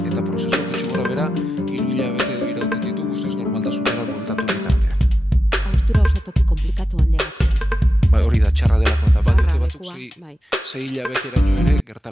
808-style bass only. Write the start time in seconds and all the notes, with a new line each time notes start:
4.70 G1
5.01 G1
5.32 G1
5.74 G1
5.95 D2
6.36 G1
6.99 G1
7.41 G1
7.82 G1
8.03 D2
8.34 D2
8.65 D2
9.07 C2
9.28 D2
11.36 G1
11.68 G1